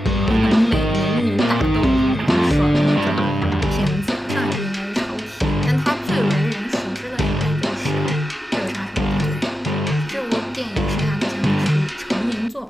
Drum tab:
CC |x---x---x---x---|x---x-----------|----------------|----------------|
RD |----------------|----------------|x-x-x-x-x-x-x-x-|x-x-x-x-x-x-x-x-|
SD |----o-------o---|----o---oo------|----o-------o---|----o-------o---|
T1 |----------------|-----------o----|----------------|----------------|
T2 |----------------|------------o---|----------------|----------------|
FT |----------------|--------------oo|----------------|----------------|
BD |o-o---o-------o-|o-----o---------|o---------------|o---------------|

CC |----------------|----------------|----------------|
RD |x-x-x-x-x-x-x-x-|x-x-x-x-x-x-x-x-|x-x-x-x-x-x-x-x-|
SD |----o-------o---|----o-------o---|----o-------o---|
T1 |----------------|----------------|----------------|
T2 |----------------|----------------|----------------|
FT |----------------|----------------|----------------|
BD |o---------------|o---------------|o---------------|